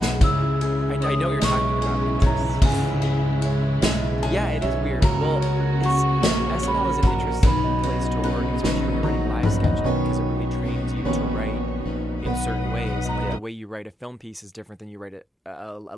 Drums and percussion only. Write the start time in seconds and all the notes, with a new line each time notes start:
0.02 snare
0.21 kick, ride
0.61 ride
1.02 ride
1.41 snare, ride
1.82 ride
2.22 kick, ride
2.62 kick, ride
3.02 ride
3.42 ride
3.82 snare, ride
4.23 ride
4.62 ride
5.02 kick, ride
5.42 ride
5.83 ride
6.23 snare, ride
6.63 ride
7.03 kick, ride
7.43 kick, ride
7.83 ride
8.24 ride
8.64 snare
9.03 high tom
9.43 mid tom
9.64 floor tom